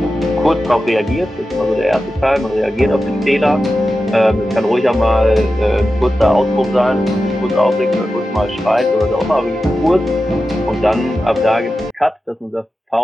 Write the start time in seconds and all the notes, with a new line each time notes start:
Already playing: A#1 A3 C4 D4 A4
0.00 F3 A3 C4 D4
0.22 C4, snare, ride
0.46 snare
0.64 A3, snare, ride
0.88 ride
1.07 A3, kick, ride
1.50 F1 C4, ride
1.93 A3, snare, ride
2.16 kick
2.36 F1 A3, ride
2.79 F1 G3 A3 C4 D4 F4 C5, kick, ride
3.02 ride
3.21 A3, ride
3.43 G3 A3 C4 D4, snare
3.64 C4, snare, ride, tambourine
3.88 snare
4.07 A3, ride
4.30 kick
4.49 A3, ride
4.93 C2 C4, ride
5.36 A3, snare, ride, tambourine
5.78 A3, kick, ride
6.02 snare
6.21 F1 G3 A3 C4 D4, kick, ride
6.64 A3, ride
6.86 G3 A3 C4 D4
7.06 A3, snare, ride, tambourine
7.30 snare
7.50 C4, snare, ride
7.72 ride
7.93 A3, snare, ride
8.35 A3, kick, ride
8.58 snare, ride
8.78 C4, tambourine
9.00 kick, ride
9.20 F1 A3, snare, ride
9.63 A#1 F3 A3 C4 D4, kick, ride
9.86 ride
10.07 C4, ride
10.28 F3 A3 C4, snare
10.32 D4
10.49 A3, snare, ride, tambourine
10.73 snare
10.93 A3, ride
11.15 kick
11.35 C4, ride
11.78 F1 A3, ride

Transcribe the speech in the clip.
kurz darauf reagiert. Das ist immer so der erste Teil. Man reagiert auf den Fehler ähm, das kann ruhig auch mal äh, ein kurzer Ausbruch sein, dass man sich kurz aufregt oder kurz mal schreit oder was auch immer, aber wirklich nur kurz. Und dann ab da gibt es einen Cut, dass man sagt,